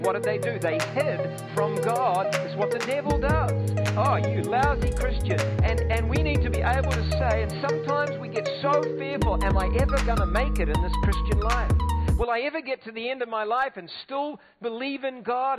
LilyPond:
<<
  \new Staff \with { instrumentName = "Synth pluck" } { \time 4/4 \key gis \minor \tempo 4 = 157 ais'8 b'8 cis''8. dis''8. dis''8 cis''8 r8 | ais'8 b'8 cis''8. dis''16 cis''8. b'16 ais'8 r8 | ais'8 b'8 cis''8. dis''8. dis''8 cis''8 r8 | ais'8 b'8 cis''8. dis''16 cis''8. b'16 ais'8 r8 |
ais'8 b'8 cis''8. dis''8. dis''8 cis''8 r8 | ais'8 b'8 cis''8. dis''16 cis''8. b'16 ais'8 r8 | ais''8 b''8 cis'''8. dis'''8. dis'''8 cis'''8 r8 | ais''8 b''8 cis'''8. dis'''16 cis'''8. b''16 ais''8 r8 | }
  \new Staff \with { instrumentName = "Tine electric piano" } { \time 4/4 \key gis \minor r1 | r1 | <gis dis' ais' b'>1~ | <gis dis' ais' b'>1 |
<dis dis' g' ais'>1~ | <dis dis' g' ais'>2~ <dis dis' g' ais'>8 <dis dis' g' cis''>4. | <gis dis' ais' b'>1~ | <gis dis' ais' b'>1 | }
  \new Staff \with { instrumentName = "String section" } { \clef bass \time 4/4 \key gis \minor << { <dis g'>1~ | <dis g'>1 | <b, gis'>1~ | <b, gis'>1 |
<dis g'>1~ | <dis g'>1 | r1 | r1 | } \\ { ais,1~ | ais,1 | ais,1~ | ais,1~ |
ais,1~ | ais,1 | r1 | r1 | } >> }
  \new Staff \with { instrumentName = "808-style bass" } { \clef bass \time 4/4 \key gis \minor r1 | r1 | gis,,8 gis,2. r8 | gis,,8 gis,,4 gis,4 dis,4. |
dis,8 dis,2. r8 | r1 | gis,,8. gis,,8 dis,16 gis,,4 gis,,4. | gis,,8. gis,,8 b,,16 gis,,4 dis,4 gis,,8 | }
  \new DrumStaff \with { instrumentName = "Drums" } \drummode { \time 4/4 hh8 hh8 hh8 hh8 <hc hh>8 hh8 r8 hh8 | \tuplet 3/2 { hh16 r16 r16 hh16 hh16 hh16 } hh8 hh8 <hc hh>4 hh16 hc16 hh8 | <hh bd>8 <hh bd>8 hh8 hh8 <hc hh>8 hh8 r8 hh8 | <hh bd>8 <hh bd>32 hh32 hh32 hh32 hh8 hh8 <hc hh>8 bd8 hh8 hh8 |
<hh bd>8 <hh bd>8 hh8 hh8 <hc hh>8 hh8 r8 hh8 | r4 r4 r4 r4 | <hh bd>8 hh16 bd16 hh8 <hh bd>8 <hc hh>8 <hh bd>8 hh8 hh8 | <hh bd>8 hh16 bd16 hh8 <hh bd>8 <hc hh>8 <hh bd>8 hh8 <hho bd>8 | }
>>